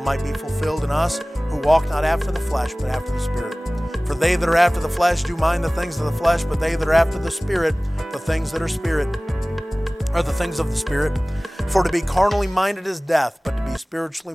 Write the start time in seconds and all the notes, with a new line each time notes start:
Already playing: A3 E4 G4 A4 C#5
0.04 F#1 A3 E4 G4 E5, shaker
0.19 shaker
0.35 cross-stick
0.48 G1, shaker
0.63 cross-stick, shaker
0.77 A1 C#5, shaker
1.05 A3 E4 G4 C5, shaker
1.14 C#5
1.20 cross-stick, shaker
1.35 A1 B4, shaker
1.62 G1 G3 D4 E4 A4, cross-stick, shaker
1.71 B4
1.79 shaker
1.92 G4, shaker
2.21 cross-stick, shaker
2.35 B1 G3 D4 E4 B4, cross-stick, shaker
2.50 A4, shaker
2.66 cross-stick
2.79 G1, shaker
2.94 B4, cross-stick, shaker
3.08 G1, shaker
3.35 G3 D4 E4 B4, shaker
3.51 cross-stick, shaker
3.66 A1, shaker
3.94 A1 F#4, cross-stick, shaker
4.09 shaker
4.22 A1 A3 E4 G4 C#5, kick, shaker
4.52 A4, cross-stick, shaker
4.65 F#1 A3 E4 G4 C5, kick, shaker
4.74 C#5
4.81 shaker
4.97 cross-stick
5.10 G1, shaker
5.25 cross-stick, shaker
5.39 A1 C#5, kick, shaker
5.66 A3 E4 G4 C#5, kick, shaker
5.82 cross-stick, shaker
5.96 A1 B4, shaker
6.24 G1 G3 D4 E4 B4, cross-stick, shaker
6.40 shaker
6.54 B4, kick, shaker
6.83 G4, cross-stick, shaker
6.97 B1 G3 D4 E4 A4, kick, shaker
7.06 B4
7.11 shaker
7.27 cross-stick
7.41 G1, shaker
7.56 cross-stick, shaker
7.70 G1, kick, shaker
7.97 G3 D4 E4 B4, shaker
8.13 cross-stick, shaker
8.27 A1, kick, shaker
8.56 A1 F#4, cross-stick, shaker
8.71 shaker
8.84 A1 A3 E4 G4 C#5, kick, shaker
9.14 A4, cross-stick, shaker
9.27 F#1 A3 E4 G4 C#5, kick, shaker
9.42 shaker
9.58 cross-stick
9.71 G1, shaker
9.87 cross-stick, shaker
10.00 A1 C#5, kick, shaker
10.28 A3 E4 G4 B4, kick, shaker
10.44 A4, cross-stick, shaker
10.58 A1, shaker
10.86 G1 G3 D4 E4 B4, cross-stick, shaker
11.02 shaker
11.16 kick, shaker
11.45 cross-stick, shaker
11.58 G1 G3 D4 E4 A#4, kick, cross-stick, shaker
11.67 B4
11.73 shaker
11.89 cross-stick
12.02 E1, shaker
12.17 cross-stick, shaker
12.31 kick, snare
13.45 A1 A3 C#4 E4 G4 C#5 E5, kick, shaker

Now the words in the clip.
might be fulfilled in us who walk not after the flesh, but after the Spirit. For they that are after the flesh do mind the things of the flesh, but they that are after the Spirit, the things that are Spirit are the things of the Spirit. For to be carnally minded is death, but to be spiritually